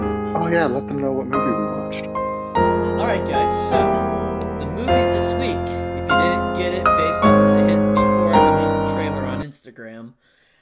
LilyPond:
<<
  \new Staff \with { instrumentName = "Grand piano" } { \time 6/8 \key aes \major \tempo 4. = 52 aes'4. <ees'' c''' ees'''>4 <c'' c'''>8 | \key f \minor <bes' bes''>4 <aes' aes''>8 <g' e'' g''>4. | <f' c'' f''>4. <f'' c''' f'''>4 <ees'' ees'''>8 | <des'' des'''>4 <c'' c'''>8 <bes' g'' bes''>4. | }
  \new Staff \with { instrumentName = "Grand piano" } { \clef bass \time 6/8 \key aes \major aes,4. <ees aes c'>4. | \key f \minor <f,, f, f aes c'>4. <e,, e, g bes c'>4. | <f,, f,>4. <aes c'>4. | <aes,, aes, ees aes c'>4. <g,, g, ees des' ees'>4. | }
>>